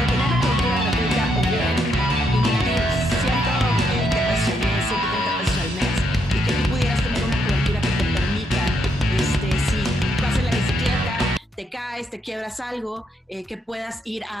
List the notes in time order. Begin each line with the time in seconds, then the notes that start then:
0.08 B1 B2, kick, crash
0.20 C#6
0.26 B1 B2 C6
0.41 C#2 C#3 B5, snare, crash
0.53 C#6
0.59 F#2 F#3, kick
0.64 B5
0.76 A5, crash
0.88 F#5
0.92 E2 E3, kick
0.97 F#5
1.09 D2 D3, snare, crash
1.26 B1 B2
1.43 F#2 F#3, kick, crash
1.60 E2 E3
1.77 muted distorted electric guitar stroke, muted picked electric bass stroke, snare, crash
1.93 C#2 C#3, kick
1.99 B5
2.10 D2 D3 A5, crash
2.21 F#5
2.27 B1 B2
2.32 B5
2.44 A2 A3 A5, snare, crash
2.54 F#5
2.61 F#2 F#3, kick
2.67 E5
2.77 E1 E2, kick, crash
2.94 E1 E2
3.10 F#1 F#2, snare, crash
3.27 B1 B2, kick
3.34 B5
3.44 A5, crash
3.55 F#5
3.61 A1 A2, kick
3.66 B5
3.77 F#1 F#2 A5, snare, crash
3.89 F#5
3.94 E1 E2
4.00 E5
4.11 B1 B2, kick, crash
4.28 A1 A2
4.45 muted distorted electric guitar stroke, muted picked electric bass stroke, snare, crash
4.61 A1 A2, kick
4.91 B5
4.96 E2
5.04 C#6
5.12 F#2 B5
5.47 F#1 F#2, kick, crash
5.63 muted distorted electric guitar stroke, muted picked electric bass stroke
5.80 B1 B2, snare, crash
5.96 F#1 F#2, kick
6.14 F#1 F#2, kick, crash
6.30 A1 A2, kick
6.48 D2 D3, snare, crash
6.65 F#1 F#2, kick
6.81 C#2 C#3, kick, crash
6.98 F#1 F#2, kick
7.15 F#1 F#2, snare, crash
7.32 B1 B2, kick
7.49 C#2 C#3, kick, crash
7.66 F#1 F#2, kick
7.83 B1 B2, snare, crash
8.00 E2 E3, kick
8.17 F#1 F#2, kick, crash
8.34 muted picked electric bass stroke, muted distorted electric guitar stroke
8.50 B1 B2, snare, crash
8.68 F#1 F#2, kick
8.84 F#1 F#2, kick, crash
9.01 A1 A2, kick
9.18 D2 D3, snare, crash
9.35 F#1 F#2, kick
9.51 C#2 C#3, kick, crash
9.68 F#1 F#2, kick
9.85 F#1 F#2, snare, crash
10.02 B1 B2, kick
10.18 C#2 C#3, kick, crash
10.36 F#1 F#2, kick
10.52 B1 B2, snare, crash
10.69 E2 E3, kick
10.85 F#1 F#2, kick, crash
11.03 muted distorted electric guitar stroke, muted picked electric bass stroke
11.19 B1 B2, snare, crash